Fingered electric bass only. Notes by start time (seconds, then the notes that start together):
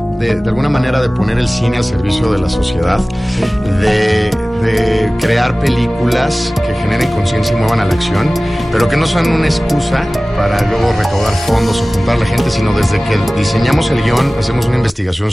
Already playing: G#1
0.30 A#1
0.74 B1
1.41 B1
1.64 B1
2.98 B1
4.33 A#1
5.00 A#1
5.22 A#1
6.57 A#1
7.01 F1
7.46 G#1
7.91 A#1
8.58 A#1
8.80 A#1
10.15 A#1
11.49 A#1
12.83 G#1
13.73 G#1
14.18 G#1
14.62 G#1